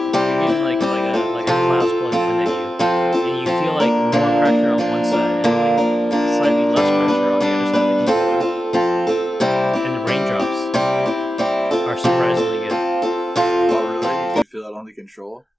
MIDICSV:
0, 0, Header, 1, 2, 480
1, 0, Start_track
1, 0, Tempo, 660793
1, 1070, Time_signature, 4, 2, 24, 8
1, 10475, End_track
2, 0, Start_track
2, 0, Title_t, "Steel-string acoustic guitar"
2, 0, Program_c, 0, 25
2, 0, Note_on_c, 0, 60, 48
2, 0, Note_on_c, 0, 64, 55
2, 0, Note_on_c, 0, 67, 61
2, 91, Note_off_c, 0, 60, 0
2, 96, Note_off_c, 0, 64, 0
2, 97, Note_off_c, 0, 67, 0
2, 97, Note_on_c, 0, 48, 84
2, 100, Note_on_c, 0, 55, 89
2, 100, Note_on_c, 0, 60, 89
2, 105, Note_on_c, 0, 64, 98
2, 105, Note_on_c, 0, 67, 104
2, 331, Note_off_c, 0, 67, 0
2, 340, Note_on_c, 0, 67, 59
2, 342, Note_off_c, 0, 48, 0
2, 343, Note_off_c, 0, 64, 0
2, 344, Note_off_c, 0, 55, 0
2, 344, Note_off_c, 0, 60, 0
2, 352, Note_on_c, 0, 64, 48
2, 358, Note_on_c, 0, 60, 50
2, 584, Note_off_c, 0, 60, 0
2, 585, Note_off_c, 0, 67, 0
2, 585, Note_on_c, 0, 55, 71
2, 589, Note_off_c, 0, 64, 0
2, 593, Note_on_c, 0, 60, 75
2, 597, Note_on_c, 0, 64, 70
2, 605, Note_on_c, 0, 67, 76
2, 822, Note_off_c, 0, 67, 0
2, 824, Note_on_c, 0, 69, 59
2, 827, Note_off_c, 0, 55, 0
2, 831, Note_off_c, 0, 60, 0
2, 831, Note_off_c, 0, 64, 0
2, 834, Note_on_c, 0, 65, 60
2, 844, Note_on_c, 0, 60, 50
2, 1063, Note_off_c, 0, 60, 0
2, 1068, Note_off_c, 0, 69, 0
2, 1068, Note_on_c, 0, 53, 89
2, 1069, Note_off_c, 0, 65, 0
2, 1069, Note_on_c, 0, 48, 85
2, 1071, Note_on_c, 0, 60, 89
2, 1077, Note_on_c, 0, 65, 87
2, 1080, Note_on_c, 0, 69, 103
2, 1300, Note_off_c, 0, 69, 0
2, 1309, Note_on_c, 0, 69, 59
2, 1310, Note_off_c, 0, 48, 0
2, 1310, Note_off_c, 0, 53, 0
2, 1311, Note_off_c, 0, 60, 0
2, 1311, Note_off_c, 0, 65, 0
2, 1319, Note_on_c, 0, 65, 60
2, 1327, Note_on_c, 0, 60, 45
2, 1537, Note_off_c, 0, 60, 0
2, 1540, Note_on_c, 0, 53, 71
2, 1541, Note_off_c, 0, 65, 0
2, 1546, Note_on_c, 0, 60, 67
2, 1548, Note_off_c, 0, 69, 0
2, 1549, Note_on_c, 0, 65, 76
2, 1556, Note_on_c, 0, 69, 76
2, 1776, Note_off_c, 0, 69, 0
2, 1785, Note_on_c, 0, 69, 53
2, 1786, Note_off_c, 0, 53, 0
2, 1786, Note_off_c, 0, 65, 0
2, 1789, Note_off_c, 0, 60, 0
2, 1795, Note_on_c, 0, 65, 49
2, 1803, Note_on_c, 0, 60, 51
2, 2027, Note_off_c, 0, 60, 0
2, 2028, Note_on_c, 0, 48, 83
2, 2029, Note_off_c, 0, 69, 0
2, 2030, Note_off_c, 0, 65, 0
2, 2034, Note_on_c, 0, 53, 87
2, 2036, Note_on_c, 0, 60, 89
2, 2039, Note_on_c, 0, 65, 94
2, 2040, Note_on_c, 0, 69, 93
2, 2262, Note_off_c, 0, 69, 0
2, 2271, Note_off_c, 0, 48, 0
2, 2271, Note_on_c, 0, 69, 62
2, 2273, Note_off_c, 0, 65, 0
2, 2274, Note_off_c, 0, 53, 0
2, 2275, Note_off_c, 0, 60, 0
2, 2281, Note_on_c, 0, 65, 55
2, 2285, Note_on_c, 0, 60, 43
2, 2511, Note_off_c, 0, 60, 0
2, 2512, Note_off_c, 0, 69, 0
2, 2513, Note_on_c, 0, 53, 71
2, 2516, Note_off_c, 0, 65, 0
2, 2520, Note_on_c, 0, 60, 75
2, 2525, Note_on_c, 0, 65, 71
2, 2532, Note_on_c, 0, 69, 71
2, 2753, Note_off_c, 0, 53, 0
2, 2757, Note_off_c, 0, 60, 0
2, 2757, Note_off_c, 0, 69, 0
2, 2759, Note_off_c, 0, 65, 0
2, 2760, Note_on_c, 0, 70, 64
2, 2767, Note_on_c, 0, 62, 57
2, 2769, Note_on_c, 0, 58, 56
2, 2778, Note_on_c, 0, 53, 48
2, 2988, Note_off_c, 0, 53, 0
2, 2993, Note_off_c, 0, 58, 0
2, 2994, Note_on_c, 0, 46, 91
2, 2995, Note_off_c, 0, 62, 0
2, 2996, Note_on_c, 0, 50, 87
2, 2997, Note_off_c, 0, 70, 0
2, 2997, Note_on_c, 0, 53, 87
2, 3002, Note_on_c, 0, 58, 93
2, 3004, Note_on_c, 0, 62, 95
2, 3006, Note_on_c, 0, 70, 91
2, 3224, Note_off_c, 0, 70, 0
2, 3228, Note_off_c, 0, 62, 0
2, 3233, Note_on_c, 0, 70, 54
2, 3234, Note_off_c, 0, 46, 0
2, 3236, Note_off_c, 0, 50, 0
2, 3236, Note_off_c, 0, 53, 0
2, 3236, Note_on_c, 0, 62, 58
2, 3238, Note_off_c, 0, 58, 0
2, 3247, Note_on_c, 0, 58, 54
2, 3251, Note_on_c, 0, 53, 46
2, 3464, Note_off_c, 0, 53, 0
2, 3471, Note_off_c, 0, 58, 0
2, 3473, Note_on_c, 0, 53, 62
2, 3474, Note_off_c, 0, 70, 0
2, 3476, Note_off_c, 0, 62, 0
2, 3480, Note_on_c, 0, 58, 67
2, 3485, Note_on_c, 0, 62, 73
2, 3491, Note_on_c, 0, 70, 78
2, 3708, Note_off_c, 0, 70, 0
2, 3712, Note_off_c, 0, 62, 0
2, 3714, Note_off_c, 0, 53, 0
2, 3716, Note_on_c, 0, 70, 62
2, 3717, Note_off_c, 0, 58, 0
2, 3721, Note_on_c, 0, 62, 55
2, 3726, Note_on_c, 0, 58, 52
2, 3731, Note_on_c, 0, 53, 50
2, 3943, Note_off_c, 0, 53, 0
2, 3946, Note_off_c, 0, 58, 0
2, 3948, Note_off_c, 0, 62, 0
2, 3950, Note_off_c, 0, 70, 0
2, 3950, Note_on_c, 0, 46, 87
2, 3950, Note_on_c, 0, 50, 86
2, 3952, Note_on_c, 0, 53, 87
2, 3955, Note_on_c, 0, 58, 92
2, 3957, Note_on_c, 0, 62, 89
2, 3959, Note_on_c, 0, 70, 89
2, 4187, Note_off_c, 0, 70, 0
2, 4191, Note_off_c, 0, 62, 0
2, 4192, Note_off_c, 0, 46, 0
2, 4193, Note_off_c, 0, 50, 0
2, 4193, Note_off_c, 0, 53, 0
2, 4195, Note_off_c, 0, 58, 0
2, 4195, Note_on_c, 0, 70, 62
2, 4200, Note_on_c, 0, 62, 59
2, 4205, Note_on_c, 0, 58, 51
2, 4213, Note_on_c, 0, 53, 50
2, 4428, Note_off_c, 0, 53, 0
2, 4434, Note_off_c, 0, 58, 0
2, 4435, Note_off_c, 0, 70, 0
2, 4436, Note_on_c, 0, 53, 65
2, 4437, Note_off_c, 0, 62, 0
2, 4443, Note_on_c, 0, 58, 65
2, 4450, Note_on_c, 0, 70, 73
2, 4451, Note_on_c, 0, 62, 71
2, 4662, Note_off_c, 0, 70, 0
2, 4670, Note_off_c, 0, 62, 0
2, 4671, Note_on_c, 0, 70, 57
2, 4676, Note_off_c, 0, 53, 0
2, 4678, Note_on_c, 0, 62, 60
2, 4679, Note_off_c, 0, 58, 0
2, 4687, Note_on_c, 0, 58, 52
2, 4690, Note_on_c, 0, 53, 50
2, 4909, Note_off_c, 0, 62, 0
2, 4911, Note_on_c, 0, 43, 92
2, 4913, Note_off_c, 0, 70, 0
2, 4914, Note_off_c, 0, 53, 0
2, 4914, Note_off_c, 0, 58, 0
2, 4915, Note_on_c, 0, 50, 78
2, 4916, Note_on_c, 0, 59, 88
2, 4917, Note_on_c, 0, 55, 84
2, 4918, Note_on_c, 0, 62, 87
2, 4921, Note_on_c, 0, 71, 96
2, 5134, Note_off_c, 0, 71, 0
2, 5141, Note_off_c, 0, 62, 0
2, 5143, Note_on_c, 0, 71, 59
2, 5147, Note_off_c, 0, 59, 0
2, 5150, Note_on_c, 0, 62, 56
2, 5152, Note_off_c, 0, 55, 0
2, 5153, Note_off_c, 0, 43, 0
2, 5155, Note_off_c, 0, 50, 0
2, 5156, Note_on_c, 0, 59, 50
2, 5160, Note_on_c, 0, 55, 49
2, 5370, Note_off_c, 0, 55, 0
2, 5376, Note_off_c, 0, 59, 0
2, 5379, Note_on_c, 0, 55, 74
2, 5381, Note_off_c, 0, 62, 0
2, 5384, Note_on_c, 0, 59, 69
2, 5387, Note_off_c, 0, 71, 0
2, 5390, Note_on_c, 0, 62, 78
2, 5395, Note_on_c, 0, 71, 73
2, 5609, Note_off_c, 0, 71, 0
2, 5616, Note_off_c, 0, 62, 0
2, 5618, Note_on_c, 0, 71, 58
2, 5622, Note_off_c, 0, 59, 0
2, 5624, Note_on_c, 0, 62, 54
2, 5627, Note_off_c, 0, 55, 0
2, 5630, Note_on_c, 0, 59, 52
2, 5636, Note_on_c, 0, 55, 45
2, 5856, Note_off_c, 0, 55, 0
2, 5858, Note_on_c, 0, 53, 83
2, 5862, Note_off_c, 0, 59, 0
2, 5865, Note_on_c, 0, 60, 91
2, 5866, Note_off_c, 0, 71, 0
2, 5867, Note_off_c, 0, 62, 0
2, 5870, Note_on_c, 0, 65, 95
2, 5874, Note_on_c, 0, 69, 95
2, 6096, Note_off_c, 0, 69, 0
2, 6101, Note_off_c, 0, 65, 0
2, 6104, Note_on_c, 0, 69, 58
2, 6106, Note_off_c, 0, 53, 0
2, 6110, Note_off_c, 0, 60, 0
2, 6110, Note_on_c, 0, 65, 53
2, 6121, Note_on_c, 0, 60, 48
2, 6340, Note_off_c, 0, 60, 0
2, 6343, Note_on_c, 0, 53, 72
2, 6344, Note_off_c, 0, 65, 0
2, 6349, Note_off_c, 0, 69, 0
2, 6349, Note_on_c, 0, 60, 78
2, 6353, Note_on_c, 0, 65, 74
2, 6358, Note_on_c, 0, 69, 78
2, 6578, Note_off_c, 0, 69, 0
2, 6587, Note_on_c, 0, 69, 62
2, 6588, Note_off_c, 0, 53, 0
2, 6591, Note_off_c, 0, 60, 0
2, 6593, Note_off_c, 0, 65, 0
2, 6601, Note_on_c, 0, 65, 59
2, 6605, Note_on_c, 0, 60, 53
2, 6824, Note_off_c, 0, 60, 0
2, 6829, Note_on_c, 0, 48, 77
2, 6830, Note_off_c, 0, 69, 0
2, 6832, Note_on_c, 0, 60, 94
2, 6834, Note_on_c, 0, 55, 80
2, 6836, Note_off_c, 0, 65, 0
2, 6838, Note_on_c, 0, 67, 98
2, 6839, Note_on_c, 0, 64, 96
2, 7062, Note_off_c, 0, 67, 0
2, 7071, Note_off_c, 0, 48, 0
2, 7071, Note_on_c, 0, 67, 58
2, 7073, Note_off_c, 0, 60, 0
2, 7074, Note_off_c, 0, 55, 0
2, 7076, Note_off_c, 0, 64, 0
2, 7084, Note_on_c, 0, 64, 52
2, 7088, Note_on_c, 0, 60, 51
2, 7312, Note_off_c, 0, 67, 0
2, 7313, Note_off_c, 0, 60, 0
2, 7315, Note_on_c, 0, 55, 71
2, 7318, Note_off_c, 0, 64, 0
2, 7322, Note_on_c, 0, 60, 72
2, 7327, Note_on_c, 0, 64, 75
2, 7330, Note_on_c, 0, 67, 76
2, 7542, Note_off_c, 0, 67, 0
2, 7550, Note_off_c, 0, 64, 0
2, 7551, Note_on_c, 0, 67, 57
2, 7554, Note_off_c, 0, 55, 0
2, 7557, Note_off_c, 0, 60, 0
2, 7559, Note_on_c, 0, 64, 53
2, 7568, Note_on_c, 0, 60, 45
2, 7791, Note_off_c, 0, 67, 0
2, 7793, Note_off_c, 0, 60, 0
2, 7795, Note_off_c, 0, 64, 0
2, 7799, Note_on_c, 0, 48, 95
2, 7802, Note_on_c, 0, 60, 86
2, 7803, Note_on_c, 0, 55, 99
2, 7805, Note_on_c, 0, 64, 93
2, 7811, Note_on_c, 0, 67, 97
2, 8022, Note_off_c, 0, 67, 0
2, 8031, Note_on_c, 0, 67, 62
2, 8032, Note_off_c, 0, 64, 0
2, 8035, Note_off_c, 0, 48, 0
2, 8037, Note_off_c, 0, 55, 0
2, 8037, Note_off_c, 0, 60, 0
2, 8041, Note_on_c, 0, 64, 51
2, 8047, Note_on_c, 0, 60, 52
2, 8266, Note_off_c, 0, 60, 0
2, 8268, Note_on_c, 0, 55, 70
2, 8271, Note_off_c, 0, 67, 0
2, 8272, Note_off_c, 0, 64, 0
2, 8275, Note_on_c, 0, 60, 76
2, 8281, Note_on_c, 0, 64, 80
2, 8285, Note_on_c, 0, 67, 73
2, 8503, Note_off_c, 0, 67, 0
2, 8505, Note_on_c, 0, 69, 62
2, 8509, Note_off_c, 0, 55, 0
2, 8510, Note_off_c, 0, 64, 0
2, 8513, Note_off_c, 0, 60, 0
2, 8513, Note_on_c, 0, 65, 54
2, 8523, Note_on_c, 0, 60, 57
2, 8743, Note_off_c, 0, 60, 0
2, 8744, Note_off_c, 0, 65, 0
2, 8746, Note_on_c, 0, 48, 89
2, 8746, Note_on_c, 0, 53, 87
2, 8748, Note_off_c, 0, 69, 0
2, 8751, Note_on_c, 0, 60, 96
2, 8753, Note_on_c, 0, 65, 89
2, 8755, Note_on_c, 0, 69, 98
2, 8976, Note_off_c, 0, 69, 0
2, 8984, Note_on_c, 0, 69, 66
2, 8985, Note_off_c, 0, 65, 0
2, 8987, Note_off_c, 0, 48, 0
2, 8988, Note_off_c, 0, 53, 0
2, 8990, Note_off_c, 0, 60, 0
2, 8994, Note_on_c, 0, 65, 59
2, 9004, Note_on_c, 0, 60, 52
2, 9221, Note_off_c, 0, 60, 0
2, 9223, Note_on_c, 0, 53, 65
2, 9224, Note_off_c, 0, 65, 0
2, 9227, Note_off_c, 0, 69, 0
2, 9230, Note_on_c, 0, 60, 67
2, 9232, Note_on_c, 0, 65, 71
2, 9239, Note_on_c, 0, 69, 71
2, 9450, Note_off_c, 0, 69, 0
2, 9458, Note_off_c, 0, 65, 0
2, 9459, Note_on_c, 0, 69, 63
2, 9465, Note_off_c, 0, 53, 0
2, 9466, Note_off_c, 0, 60, 0
2, 9466, Note_on_c, 0, 65, 58
2, 9474, Note_on_c, 0, 60, 47
2, 9699, Note_off_c, 0, 60, 0
2, 9702, Note_on_c, 0, 48, 91
2, 9703, Note_off_c, 0, 65, 0
2, 9703, Note_off_c, 0, 69, 0
2, 9706, Note_on_c, 0, 53, 86
2, 9708, Note_on_c, 0, 60, 94
2, 9711, Note_on_c, 0, 65, 101
2, 9713, Note_on_c, 0, 69, 87
2, 9934, Note_off_c, 0, 69, 0
2, 9943, Note_on_c, 0, 69, 60
2, 9944, Note_off_c, 0, 48, 0
2, 9946, Note_off_c, 0, 65, 0
2, 9947, Note_off_c, 0, 53, 0
2, 9948, Note_off_c, 0, 60, 0
2, 9955, Note_on_c, 0, 65, 50
2, 9961, Note_on_c, 0, 60, 51
2, 10181, Note_off_c, 0, 60, 0
2, 10183, Note_on_c, 0, 53, 69
2, 10185, Note_off_c, 0, 69, 0
2, 10186, Note_off_c, 0, 65, 0
2, 10190, Note_on_c, 0, 60, 72
2, 10195, Note_on_c, 0, 65, 70
2, 10203, Note_on_c, 0, 69, 82
2, 10425, Note_off_c, 0, 53, 0
2, 10427, Note_off_c, 0, 69, 0
2, 10428, Note_off_c, 0, 60, 0
2, 10429, Note_on_c, 0, 70, 57
2, 10431, Note_off_c, 0, 65, 0
2, 10438, Note_on_c, 0, 62, 64
2, 10443, Note_on_c, 0, 58, 54
2, 10447, Note_on_c, 0, 53, 49
2, 10475, Note_off_c, 0, 53, 0
2, 10475, Note_off_c, 0, 58, 0
2, 10475, Note_off_c, 0, 62, 0
2, 10475, Note_off_c, 0, 70, 0
2, 10475, End_track
0, 0, End_of_file